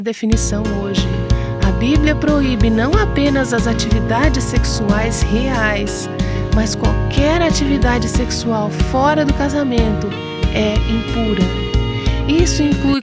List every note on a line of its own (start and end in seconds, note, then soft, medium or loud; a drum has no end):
0.32 0.79 A#1 loud
0.32 1.26 A#2 medium
0.32 8.11 C#3 medium
0.32 8.11 G#3 medium
0.32 5.17 A#3 medium
0.32 0.46 C#4 medium
0.32 0.59 F4 loud
0.32 0.46 F4 medium
0.32 0.59 G#4 medium
0.32 0.47 G#4 medium
0.32 0.59 A#4 medium
0.32 0.59 C#5 loud
0.32 kick loud
0.32 closed hi-hat medium
0.65 0.76 C#4 medium
0.65 0.91 F4 medium
0.65 0.76 F4 medium
0.65 0.91 G#4 medium
0.65 0.77 G#4 medium
0.65 0.91 A#4 medium
0.65 0.91 C#5 medium
0.65 closed hi-hat medium
0.81 0.93 C#4 medium
0.81 0.93 F4 medium
0.81 0.92 G#4 medium
0.96 1.21 A#1 medium
0.96 1.23 F4 medium
0.96 1.23 G#4 medium
0.96 1.24 A#4 medium
0.96 1.24 C#5 medium
0.96 muted clean electric guitar stroke soft
0.96 snare loud
0.96 closed hi-hat medium
1.13 1.28 C#4 medium
1.13 1.28 F4 medium
1.13 1.28 G#4 medium
1.30 1.54 A#2 medium
1.30 1.56 F4 medium
1.30 1.56 G#4 medium
1.30 1.57 A#4 medium
1.30 1.57 C#5 medium
1.30 kick medium
1.30 closed hi-hat medium
1.46 muted clean electric guitar stroke soft
1.62 1.86 A#1 medium
1.62 1.89 F4 loud
1.62 1.89 G#4 medium
1.62 1.89 A#4 medium
1.62 1.89 C#5 loud
1.62 muted clean electric guitar stroke soft
1.62 kick medium
1.62 closed hi-hat medium
1.78 muted clean electric guitar stroke soft
1.94 2.19 A#1 medium
1.94 2.09 C#4 medium
1.94 2.22 F4 medium
1.94 2.10 F4 medium
1.94 2.22 G#4 medium
1.94 2.10 G#4 medium
1.94 2.22 A#4 medium
1.94 2.22 C#5 medium
1.94 kick medium
1.94 closed hi-hat medium
2.11 muted clean electric guitar stroke soft
2.27 2.51 G#1 medium
2.27 2.54 F4 medium
2.27 2.54 G#4 medium
2.27 2.54 A#4 medium
2.27 2.54 C#5 medium
2.27 muted clean electric guitar stroke soft
2.27 snare medium
2.27 closed hi-hat medium
2.44 2.59 C#4 medium
2.44 2.59 F4 medium
2.44 2.58 G#4 medium
2.60 2.84 A1 medium
2.60 2.86 F4 medium
2.60 2.87 G#4 medium
2.60 2.87 A#4 medium
2.60 2.87 C#5 medium
2.60 muted clean electric guitar stroke soft
2.60 kick medium
2.60 open hi-hat medium
2.76 muted clean electric guitar stroke soft
2.92 3.40 A#1 loud
2.92 3.87 A#2 medium
2.92 3.07 C#4 medium
2.92 3.19 F4 medium
2.92 3.07 F4 medium
2.92 3.19 G#4 medium
2.92 3.08 G#4 medium
2.92 3.19 A#4 medium
2.92 3.20 C#5 loud
2.92 kick loud
2.92 closed hi-hat medium
3.25 3.36 C#4 medium
3.25 3.52 F4 medium
3.25 3.37 F4 medium
3.25 3.52 G#4 medium
3.25 3.37 G#4 medium
3.25 3.52 A#4 medium
3.25 3.52 C#5 medium
3.25 closed hi-hat medium
3.42 3.54 C#4 soft
3.42 3.53 F4 medium
3.42 3.53 G#4 medium
3.58 3.82 A#1 loud
3.58 3.84 F4 medium
3.58 3.85 G#4 medium
3.58 3.85 A#4 medium
3.58 3.85 C#5 medium
3.58 muted clean electric guitar stroke soft
3.58 snare loud
3.58 closed hi-hat medium
3.74 3.89 C#4 medium
3.74 3.89 F4 medium
3.74 3.89 G#4 medium
3.90 4.15 A#2 medium
3.90 4.17 F4 medium
3.90 4.17 G#4 medium
3.90 4.17 A#4 medium
3.90 4.18 C#5 medium
3.90 muted clean electric guitar stroke soft
3.90 kick medium
3.90 closed hi-hat medium
4.07 muted clean electric guitar stroke soft
4.23 4.47 A#1 medium
4.23 4.49 F4 loud
4.23 4.50 G#4 medium
4.23 4.50 A#4 medium
4.23 4.50 C#5 loud
4.23 muted clean electric guitar stroke soft
4.23 kick medium
4.23 closed hi-hat medium
4.39 muted clean electric guitar stroke soft
4.55 4.80 A#1 medium
4.55 4.70 C#4 medium
4.55 4.70 F4 medium
4.55 4.82 F4 medium
4.55 4.70 G#4 medium
4.55 4.83 G#4 medium
4.55 4.83 A#4 medium
4.55 4.83 C#5 medium
4.55 4.72 A#5 medium
4.55 kick medium
4.55 closed hi-hat medium
4.72 4.88 F#5 medium
4.72 muted clean electric guitar stroke soft
4.88 5.12 G#1 medium
4.88 5.15 F4 medium
4.88 5.15 G#4 medium
4.88 5.15 A#4 medium
4.88 5.16 C#5 medium
4.88 5.19 F5 medium
4.88 muted clean electric guitar stroke soft
4.88 snare medium
4.88 closed hi-hat medium
5.04 5.19 C#4 medium
5.04 5.19 F4 medium
5.04 5.19 G#4 medium
5.21 5.92 G#1 medium
5.21 6.16 G#2 medium
5.21 10.72 F#3 medium
5.21 5.74 D#4 medium
5.21 5.74 F#4 medium
5.21 5.74 G#4 medium
5.21 5.75 C#5 medium
5.21 muted clean electric guitar stroke soft
5.21 kick loud
5.21 open hi-hat medium
5.37 muted clean electric guitar stroke soft
5.54 5.68 C#4 medium
5.54 5.68 F#4 medium
5.54 5.69 G#4 medium
5.54 closed hi-hat medium
5.86 5.98 C#4 medium
5.86 6.13 D#4 medium
5.86 5.98 F#4 medium
5.86 6.13 F#4 medium
5.86 5.98 G#4 medium
5.86 6.14 G#4 medium
5.86 6.14 C#5 medium
5.86 closed hi-hat medium
6.03 6.15 C#4 medium
6.03 6.14 F#4 medium
6.03 6.14 G#4 medium
6.19 6.43 G#1 loud
6.19 6.46 D#4 medium
6.19 6.46 F#4 medium
6.19 6.46 G#4 medium
6.19 6.46 C#5 medium
6.19 muted clean electric guitar stroke soft
6.19 snare loud
6.19 closed hi-hat medium
6.36 6.50 C#4 medium
6.36 6.50 F#4 medium
6.36 6.50 G#4 medium
6.51 6.86 G#2 medium
6.51 6.78 D#4 medium
6.51 6.78 F#4 medium
6.51 6.78 G#4 medium
6.51 6.78 C#5 medium
6.51 muted clean electric guitar stroke soft
6.51 kick medium
6.51 closed hi-hat medium
6.68 muted clean electric guitar stroke soft
6.84 7.08 G#1 medium
6.84 7.10 D#4 loud
6.84 7.11 F#4 medium
6.84 7.11 G#4 medium
6.84 7.11 C#5 loud
6.84 muted clean electric guitar stroke soft
6.84 kick medium
6.84 closed hi-hat medium
7.01 muted clean electric guitar stroke soft
7.17 7.41 G#1 loud
7.17 7.31 C#4 medium
7.17 7.43 D#4 medium
7.17 7.43 F#4 medium
7.17 7.31 F#4 medium
7.17 7.44 G#4 medium
7.17 7.32 G#4 medium
7.17 7.44 C#5 medium
7.17 kick medium
7.17 closed hi-hat medium
7.34 muted clean electric guitar stroke soft
7.50 7.73 G#1 medium
7.50 7.76 D#4 medium
7.50 7.76 F#4 medium
7.50 7.76 G#4 medium
7.50 7.77 C#5 medium
7.50 muted clean electric guitar stroke soft
7.50 snare loud
7.50 closed hi-hat medium
7.66 7.81 C#4 medium
7.66 7.80 F#4 medium
7.66 7.80 G#4 medium
7.82 8.06 D2 medium
7.82 8.08 D#4 medium
7.82 8.09 F#4 medium
7.82 8.09 G#4 medium
7.82 8.09 C#5 medium
7.82 kick medium
7.82 open hi-hat medium
7.98 muted clean electric guitar stroke soft
8.14 8.37 D#2 medium
8.14 8.37 D#3 medium
8.14 10.73 D#3 medium
8.14 10.73 A#3 medium
8.14 8.37 D#4 medium
8.14 8.37 F#4 medium
8.14 8.37 A#4 medium
8.14 8.38 A#4 medium
8.14 8.37 D#5 medium
8.14 kick loud
8.14 snare medium
8.14 crash medium
8.79 9.02 D#2 loud
8.79 9.02 D#4 loud
8.79 9.03 D#4 medium
8.79 9.02 F#4 medium
8.79 9.02 A#4 medium
8.79 9.03 D#5 loud
8.79 kick loud
8.79 snare loud
9.28 9.51 D#2 medium
9.28 9.51 D#4 medium
9.28 9.52 D#4 medium
9.28 9.51 F#4 medium
9.28 9.51 F#4 loud
9.28 9.51 A#4 medium
9.28 9.52 A#4 medium
9.28 9.52 D#5 loud
9.28 kick medium
9.28 snare loud
9.78 10.00 D#2 medium
9.78 10.00 D#4 medium
9.78 10.00 F#4 medium
9.78 10.01 A#4 medium
9.78 10.01 D#5 medium
9.78 kick loud
9.78 snare loud
10.12 10.45 A#4 medium
10.43 10.65 D#2 loud
10.43 10.65 D#4 loud
10.43 10.66 D#4 medium
10.43 10.65 F#4 medium
10.43 10.66 F#4 medium
10.43 12.08 G#4 medium
10.43 10.65 A#4 medium
10.43 10.66 A#4 medium
10.43 10.66 D#5 medium
10.43 kick loud
10.43 snare loud
10.43 crash medium
10.75 10.99 A#1 medium
10.75 11.70 A#2 medium
10.75 10.90 C#4 medium
10.75 11.02 C#4 medium
10.75 11.02 F4 medium
10.75 10.90 G#4 medium
10.75 11.02 G#4 medium
10.75 10.90 A#4 medium
10.75 11.03 A#4 medium
10.75 kick medium
10.75 crash medium
11.08 11.32 A#1 medium
11.08 11.19 C#4 medium
11.08 11.34 C#4 medium
11.08 11.34 F4 medium
11.08 11.35 G#4 medium
11.08 11.19 G#4 medium
11.08 11.35 A#4 medium
11.08 11.20 A#4 medium
11.08 closed hi-hat medium
11.24 11.36 C#4 soft
11.24 11.36 G#4 soft
11.24 11.36 A#4 medium
11.40 11.65 A#1 medium
11.40 11.67 C#4 medium
11.40 11.67 F4 medium
11.40 11.67 G#4 medium
11.40 11.67 A#4 medium
11.40 muted clean electric guitar stroke soft
11.40 snare loud
11.40 closed hi-hat medium
11.57 11.72 C#4 medium
11.57 11.72 G#4 medium
11.57 11.71 A#4 medium
11.73 11.97 A#2 medium
11.73 12.00 C#4 medium
11.73 12.00 F4 medium
11.73 12.00 G#4 medium
11.73 12.00 A#4 medium
11.73 muted clean electric guitar stroke soft
11.73 kick medium
11.73 closed hi-hat medium
11.90 muted clean electric guitar stroke soft
12.06 12.30 A#1 medium
12.06 12.32 C#4 medium
12.06 12.32 F4 medium
12.06 12.33 G#4 medium
12.06 12.33 A#4 medium
12.06 12.17 D#5 medium
12.06 muted clean electric guitar stroke soft
12.06 kick medium
12.06 closed hi-hat medium
12.23 muted clean electric guitar stroke soft
12.38 12.62 A#1 medium
12.38 12.65 C#4 medium
12.38 12.53 C#4 medium
12.38 12.65 F4 medium
12.38 12.65 G#4 medium
12.38 12.54 G#4 medium
12.38 12.65 A#4 medium
12.38 12.54 A#4 medium
12.38 12.94 C#5 medium
12.38 kick medium
12.38 closed hi-hat medium
12.56 muted clean electric guitar stroke soft
12.71 12.94 A#1 medium
12.71 12.94 C#4 medium
12.71 12.94 F4 medium
12.71 12.94 G#4 medium
12.71 12.94 A#4 medium
12.71 muted clean electric guitar stroke soft
12.71 snare medium
12.71 closed hi-hat medium
12.88 12.94 C#4 medium
12.88 12.94 G#4 medium
12.88 12.94 A#4 medium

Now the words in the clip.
definição hoje. A Bíblia proíbe não apenas as atividades sexuais reais, mas qualquer atividade sexual fora do casamento é impura. Isso inclui